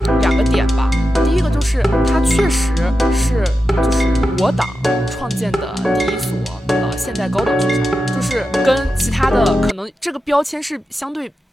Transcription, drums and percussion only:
0.23 closed hi-hat
0.31 claves
0.46 closed hi-hat
0.54 cross-stick
0.69 closed hi-hat
0.92 closed hi-hat, claves
1.15 closed hi-hat
1.38 closed hi-hat
1.61 closed hi-hat
1.84 cross-stick, closed hi-hat
2.08 closed hi-hat
2.31 closed hi-hat, claves
2.39 cross-stick, claves
2.54 closed hi-hat
2.77 closed hi-hat
3.00 closed hi-hat
3.23 closed hi-hat
3.46 closed hi-hat
3.69 cross-stick, closed hi-hat
3.92 closed hi-hat
4.00 claves
4.15 closed hi-hat
4.23 cross-stick
4.38 closed hi-hat
4.61 closed hi-hat, claves
4.84 closed hi-hat
5.08 closed hi-hat
5.31 closed hi-hat
5.54 cross-stick, closed hi-hat
5.77 closed hi-hat
6.00 closed hi-hat, claves
6.08 cross-stick, claves
6.23 closed hi-hat
6.46 closed hi-hat
6.69 closed hi-hat
6.92 closed hi-hat
7.15 closed hi-hat
7.38 cross-stick, closed hi-hat
7.62 closed hi-hat
7.69 claves
7.85 closed hi-hat
7.93 cross-stick
8.08 closed hi-hat
8.31 closed hi-hat, claves
8.54 closed hi-hat
8.77 closed hi-hat
9.00 closed hi-hat
9.23 cross-stick, closed hi-hat
9.46 closed hi-hat

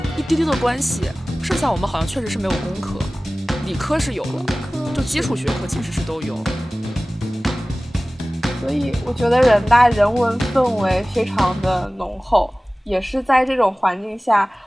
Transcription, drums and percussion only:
0.04 kick, crash, tambourine, muted conga
0.17 closed hi-hat
0.28 closed hi-hat, tambourine, muted conga
0.43 closed hi-hat
0.52 kick, snare, clap, tambourine, high conga
0.66 closed hi-hat, tambourine
0.78 closed hi-hat, tambourine
0.89 snare, closed hi-hat, low conga
1.02 kick, closed hi-hat, tambourine, muted conga
1.15 closed hi-hat
1.27 closed hi-hat, tambourine, muted conga, low conga
1.40 closed hi-hat
1.52 kick, snare, clap, tambourine, high conga
1.65 closed hi-hat
1.76 kick, closed hi-hat, tambourine, high conga
1.90 closed hi-hat
2.00 kick, closed hi-hat, tambourine, muted conga
2.14 closed hi-hat
2.26 closed hi-hat, tambourine, muted conga
2.39 closed hi-hat
2.50 kick, snare, clap, tambourine, high conga
2.63 closed hi-hat, tambourine
2.75 closed hi-hat, tambourine
2.87 closed hi-hat, tambourine, low conga
3.00 kick, closed hi-hat, tambourine, muted conga
3.13 closed hi-hat
3.24 closed hi-hat, tambourine, muted conga
3.38 closed hi-hat, tambourine
3.49 kick, snare, clap, tambourine, high conga
3.63 closed hi-hat
3.74 kick, closed hi-hat, tambourine, high conga
3.88 closed hi-hat
3.99 kick, closed hi-hat, tambourine, muted conga
4.13 closed hi-hat
4.24 closed hi-hat, tambourine, muted conga
4.38 closed hi-hat
4.48 kick, snare, clap, tambourine, high conga
4.61 closed hi-hat, tambourine
4.73 closed hi-hat, tambourine
4.85 snare, closed hi-hat, low conga
4.98 kick, closed hi-hat, tambourine, muted conga
5.11 closed hi-hat
5.22 closed hi-hat, tambourine, low conga
5.36 closed hi-hat
5.47 kick, snare, clap, tambourine, high conga
5.61 closed hi-hat
5.72 kick, closed hi-hat, tambourine, high conga
5.86 closed hi-hat
5.96 kick, closed hi-hat, tambourine, muted conga
6.10 closed hi-hat
6.22 closed hi-hat, tambourine, muted conga
6.36 closed hi-hat
6.46 kick, snare, clap, tambourine, high conga
6.59 closed hi-hat
6.70 closed hi-hat, tambourine
6.83 snare, closed hi-hat, tambourine, low conga
6.96 kick, closed hi-hat, tambourine, muted conga
7.08 closed hi-hat
7.21 closed hi-hat, tambourine, low conga
7.33 closed hi-hat
7.45 kick, snare, clap, tambourine, high conga
7.58 closed hi-hat, tambourine
7.70 kick, open hi-hat, tambourine, high conga
7.83 closed hi-hat
7.94 kick, closed hi-hat, tambourine, muted conga
8.08 closed hi-hat
8.19 closed hi-hat, tambourine, muted conga
8.33 closed hi-hat
8.43 kick, snare, clap, tambourine, high conga
8.57 closed hi-hat
8.68 closed hi-hat, tambourine
8.80 closed hi-hat, tambourine, low conga
8.93 kick, closed hi-hat, tambourine, muted conga
9.07 closed hi-hat
9.18 closed hi-hat, tambourine, muted conga, low conga
9.31 closed hi-hat, tambourine
9.42 kick, snare, clap, tambourine, high conga
9.56 closed hi-hat
9.67 kick, open hi-hat, tambourine, high conga
9.80 closed hi-hat
9.91 kick, closed hi-hat, tambourine, muted conga
10.05 closed hi-hat
10.16 closed hi-hat, tambourine, muted conga
10.30 closed hi-hat
10.40 kick, snare, clap, tambourine, high conga
10.53 closed hi-hat, tambourine
10.64 closed hi-hat, tambourine
10.77 snare, closed hi-hat, tambourine, low conga
10.89 kick, closed hi-hat, tambourine, muted conga
11.03 closed hi-hat
11.14 closed hi-hat, tambourine
11.27 closed hi-hat, tambourine
11.38 kick, snare, clap, tambourine, high conga
11.50 closed hi-hat, tambourine
11.63 kick, open hi-hat, tambourine, high conga
11.76 closed hi-hat

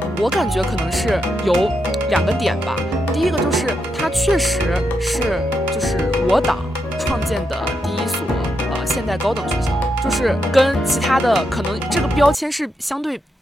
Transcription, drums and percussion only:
0.02 high bongo, high conga
0.17 high bongo, high conga, high timbale
0.32 high bongo, high conga, high timbale, claves
0.63 high bongo, high conga, high timbale
0.78 high bongo, high conga, high timbale, claves
0.93 high bongo, low bongo, high conga, low timbale
1.08 high bongo, high conga, high timbale
1.23 high bongo, high conga, high timbale, claves
1.39 high bongo, high conga, high timbale
1.54 high bongo, high conga, high timbale, claves
1.70 high conga
1.85 high bongo, high conga, high timbale
2.00 high bongo, high conga, high timbale
2.16 high bongo, low bongo, high conga, high timbale, low timbale, claves
2.31 high bongo, high conga, high timbale
2.46 high bongo, high conga
2.62 high bongo, high conga, high timbale
2.76 high bongo, high conga, high timbale, claves
2.92 high timbale
3.08 high bongo, high conga, high timbale
3.23 high bongo, high conga, low timbale, claves
3.38 high bongo, high conga, low timbale
3.53 low bongo, high conga, low timbale
3.68 high bongo, high conga, high timbale, claves
3.83 high bongo, high conga, high timbale
3.99 high bongo, high conga, high timbale, claves
4.15 high conga
4.29 high bongo, high conga, high timbale
4.45 high bongo, high conga, high timbale
4.60 high bongo, low bongo, high conga, high timbale, low timbale, claves
4.75 high bongo, high conga, high timbale
4.91 high bongo
5.06 high bongo, high conga, high timbale
5.21 high bongo, high conga, high timbale, claves
5.52 high bongo, high conga, high timbale
5.68 high bongo, high conga, high timbale, claves
5.83 high bongo, low bongo, high conga
5.98 high bongo, high conga, high timbale
6.14 high bongo, high conga, high timbale, claves
6.29 high bongo, high conga, high timbale
6.44 high bongo, high conga, high timbale, claves
6.60 high conga
6.75 high bongo, high conga, high timbale
6.91 high bongo, high conga, high timbale
7.06 high bongo, low bongo, high conga, high timbale, claves
7.21 high bongo, high conga, high timbale
7.37 high bongo, high conga
7.52 high bongo, high conga, high timbale
7.67 high bongo, high conga, high timbale, claves
7.98 high bongo, high conga, high timbale
8.13 high bongo, high conga, high timbale, claves
8.28 high bongo, low bongo, high conga, low timbale
8.44 high bongo, high conga, high timbale
8.59 high bongo, high conga, high timbale, claves
8.75 high bongo, high conga, high timbale
8.90 high bongo, high conga, high timbale, claves
9.06 high conga
9.20 high bongo, high conga, high timbale
9.35 high bongo, high conga, high timbale
9.51 high bongo, low bongo, high conga, high timbale, claves
9.67 high bongo, high conga, high timbale
9.82 high bongo, high conga
9.97 high bongo, high conga, high timbale
10.13 high bongo, high conga, high timbale, claves
10.43 high bongo, high conga, high timbale
10.58 high bongo, high conga, high timbale, claves
10.73 high bongo, low bongo, high conga
10.88 high bongo, high conga, high timbale
11.03 high bongo, high timbale, claves
11.19 high bongo, high conga, high timbale
11.33 high bongo, high conga, high timbale, claves
11.50 high conga
11.65 high bongo, high conga, high timbale
11.80 high bongo, high conga, high timbale
11.95 high bongo, low bongo, high conga, high timbale, low timbale, claves
12.11 high bongo, high conga, high timbale
12.26 high bongo, high conga

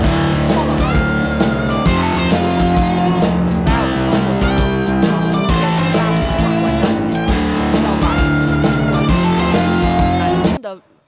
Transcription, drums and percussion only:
0.04 kick, closed hi-hat
0.33 closed hi-hat
0.49 snare, closed hi-hat
0.78 kick, closed hi-hat
0.95 kick, closed hi-hat
1.24 closed hi-hat
1.40 snare, closed hi-hat
1.70 closed hi-hat
1.85 kick, closed hi-hat
2.15 closed hi-hat
2.31 snare, closed hi-hat
2.60 kick, closed hi-hat
2.77 kick, closed hi-hat
3.06 closed hi-hat
3.22 snare, closed hi-hat
3.51 closed hi-hat
3.67 kick, closed hi-hat
3.96 closed hi-hat
4.12 snare, closed hi-hat
4.41 kick, closed hi-hat
4.58 kick, closed hi-hat
4.86 closed hi-hat
5.02 snare, closed hi-hat
5.32 closed hi-hat
5.49 kick, closed hi-hat
5.77 closed hi-hat
5.94 snare, closed hi-hat
6.22 kick, closed hi-hat
6.30 kick
6.38 kick, closed hi-hat
6.66 closed hi-hat
6.83 snare, closed hi-hat
7.12 closed hi-hat
7.28 kick, closed hi-hat
7.56 closed hi-hat
7.73 snare, closed hi-hat
8.01 kick, closed hi-hat
8.18 kick, closed hi-hat
8.47 closed hi-hat
8.63 snare, closed hi-hat
8.92 closed hi-hat
9.09 kick, closed hi-hat
9.37 closed hi-hat
9.53 snare, closed hi-hat
9.82 kick, closed hi-hat
9.99 kick, closed hi-hat
10.28 closed hi-hat
10.44 snare, closed hi-hat

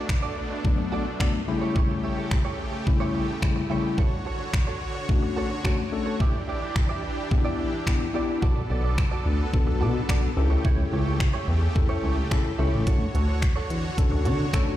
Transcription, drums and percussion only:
0.09 finger snap, kick
0.65 kick
1.20 finger snap, kick
1.76 kick
2.31 finger snap, kick
2.87 kick
3.42 finger snap, kick
3.98 kick
4.54 finger snap, kick
5.09 kick
5.65 finger snap, kick
6.20 kick
6.76 finger snap, kick
7.31 kick
7.87 finger snap, kick
8.42 kick
8.98 finger snap, kick
9.54 kick
10.09 finger snap, kick
10.65 kick
11.20 finger snap, kick
11.76 kick
12.31 finger snap, kick
12.87 kick, closed hi-hat
13.15 closed hi-hat
13.42 finger snap, kick, closed hi-hat
13.70 closed hi-hat
13.98 kick, closed hi-hat
14.25 closed hi-hat
14.53 finger snap, kick, closed hi-hat

